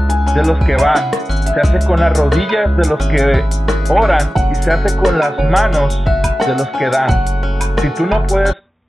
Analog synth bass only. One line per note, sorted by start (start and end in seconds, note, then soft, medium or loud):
0.00 0.86 C#2 medium
1.29 1.53 G#1 medium
1.64 2.40 C#2 medium
2.66 2.89 C#2 medium
3.00 4.27 G#1 medium
4.36 5.13 F#1 loud
5.39 6.32 F#1 medium
7.09 7.86 F#1 medium
8.12 8.53 F#1 medium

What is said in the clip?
de los que van, se hace con las rodillas de los que oran y se hace con las manos de los que dan. Si tú no puedes